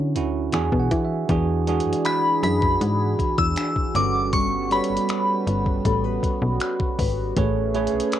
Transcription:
Already playing: tine electric piano D3 C#4 E4 F#4, fm bass D3, nylon-string guitar D3 F#3 C#4 F#4
0.15 fm bass D2, tine electric piano D3 C#4 E4 F#4, closed hi-hat
0.52 fm bass E2, nylon-string guitar E3, tine electric piano E3 D4 F#4 G#4 G#5, finger snap, closed hi-hat
0.72 fm bass B2, kick
0.80 tine electric piano F#5
0.91 fm bass E3, kick, closed hi-hat
1.05 tine electric piano E5
1.29 fm bass E2, tine electric piano E3 D4 F#4 G#4, nylon-string guitar E3, analog synth pad E3 D4 F#4 G#4, kick, closed hi-hat
1.67 tine electric piano E3 D4 F#4 G#4, nylon-string guitar G#3 D4 F#4, closed hi-hat
1.80 closed hi-hat
1.86 fm bass F#2
1.93 closed hi-hat
2.05 nylon-string guitar D4, synth bell B5, finger snap, closed hi-hat
2.43 fm bass F#2, synth bell B5, closed hi-hat
2.62 kick
2.81 fm bass G#2, nylon-string guitar F#4, closed hi-hat
3.19 kick, closed hi-hat
3.38 fm bass E2, synth bell E6, kick
3.56 nylon-string guitar D4, finger snap, closed hi-hat
3.76 kick
3.95 fm bass G1, tine electric piano G3 C#4 F#4 A4 B4, nylon-string guitar G3, analog synth pad G3 B3, synth bell D6, closed hi-hat
4.33 nylon-string guitar G3, synth bell C#6, kick, closed hi-hat
4.71 tine electric piano G3 F#4 A4 B4 C#5, nylon-string guitar C#4 F#4 B4, synth bell B5, closed hi-hat
4.84 closed hi-hat
4.90 fm bass G1
4.97 closed hi-hat
5.09 nylon-string guitar F#4, finger snap, closed hi-hat
5.47 fm bass G1, closed hi-hat
5.66 kick
5.85 fm bass A1, nylon-string guitar A4, kick, closed hi-hat
6.04 nylon-string guitar B4
6.23 kick, closed hi-hat
6.42 fm bass B1
6.60 nylon-string guitar F#4, finger snap, closed hi-hat
6.80 kick
6.99 fm bass G#1, nylon-string guitar B4, kick, open hi-hat
7.36 fm bass A1, analog synth pad A3 C#4 G#4, tine electric piano A3 G#4 B4 C#5, nylon-string guitar A3, kick, closed hi-hat
7.74 tine electric piano A3 G#4 B4 C#5, nylon-string guitar C#4 G#4 B4, closed hi-hat
7.87 closed hi-hat
7.94 fm bass B1
8.00 closed hi-hat
8.12 nylon-string guitar G#4, finger snap, closed hi-hat

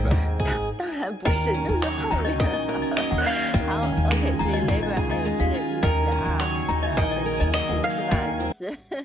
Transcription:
Already playing: upright bass G#1, steel-string acoustic guitar G#3 C4 D#4 G#4, mandolin D#5, synth texture G#5 G#6
0.11 upright bass D#2, steel-string acoustic guitar G#2, kick, shaker
0.26 shaker
0.39 steel-string acoustic guitar G#4, kick, shaker
0.47 shaker
0.54 upright bass G#1, shaker
0.61 shaker
1.25 upright bass D#2, ambient pad D#3 A#3 C#4 F#4, steel-string acoustic guitar D#3, mandolin A#4, toy piano D#5, synth texture G#5 G#6, kick, shaker
1.30 shaker
1.35 shaker
1.40 shaker
1.54 steel-string acoustic guitar C#4, shaker
1.68 upright bass D#2, shaker
1.82 steel-string acoustic guitar F#3, mandolin C#5, finger snap, shaker
1.97 shaker
2.11 upright bass D#2, steel-string acoustic guitar D#4, toy piano A#5, shaker
2.25 toy piano D#5, shaker
2.40 upright bass A#1, steel-string acoustic guitar D#3, mandolin D#5, kick, shaker
2.53 toy piano D#5, shaker
2.68 steel-string acoustic guitar A#4, shaker
2.82 upright bass D#2, toy piano D#5, shaker
2.97 steel-string acoustic guitar F#3, mandolin D#5, finger snap, shaker
3.11 upright bass D#2, toy piano F#5, shaker
3.18 mandolin F#5
3.26 steel-string acoustic guitar D#4, mandolin F5, shaker
3.30 shaker
3.35 shaker
3.40 shaker
3.44 shaker
3.49 shaker
3.53 upright bass D#2, steel-string acoustic guitar D#3, ambient pad G#3 C#4 F4, toy piano D#5, kick, shaker
3.68 shaker
3.82 steel-string acoustic guitar C#4, shaker
3.97 upright bass D#2, shaker
4.11 steel-string acoustic guitar G#3, finger snap, shaker
4.25 shaker
4.39 upright bass D#2, steel-string acoustic guitar F4, toy piano A#5, shaker
4.53 toy piano D#5, shaker
4.68 upright bass A#1, steel-string acoustic guitar D#3, kick, shaker
4.83 toy piano D#5, shaker
4.97 steel-string acoustic guitar G#4, kick, shaker
5.11 upright bass D#2, toy piano D#5, shaker
5.25 steel-string acoustic guitar G#3, shaker
5.40 upright bass D#2, toy piano F5, shaker
5.54 steel-string acoustic guitar F4, shaker
5.68 shaker
5.82 upright bass D#2, ambient pad C#3 F#3 A#3 F#4, steel-string acoustic guitar D#3, mandolin A#4, toy piano D#5, kick, shaker
5.97 shaker
6.11 steel-string acoustic guitar C#4, shaker
6.26 upright bass D#2, shaker
6.40 steel-string acoustic guitar F#3, mandolin C#5, finger snap, shaker
6.54 shaker
6.68 upright bass D#2, steel-string acoustic guitar D#4, toy piano A#5, shaker
6.83 toy piano D#5, shaker
6.97 upright bass A#1, steel-string acoustic guitar D#3, mandolin D#5, kick, shaker
7.11 toy piano D#5, shaker
7.26 steel-string acoustic guitar A#4, shaker
7.40 upright bass D#2, toy piano D#5, shaker
7.54 steel-string acoustic guitar F#3, mandolin D#5, finger snap, shaker
7.68 upright bass D#2, toy piano F#5, shaker
7.83 steel-string acoustic guitar D#4, mandolin F5
7.90 shaker
7.97 shaker
8.11 upright bass D#2, ambient pad D#3 G#3 C4, steel-string acoustic guitar D#3, toy piano D#5, kick, shaker
8.25 shaker
8.33 shaker
8.40 steel-string acoustic guitar C4, shaker

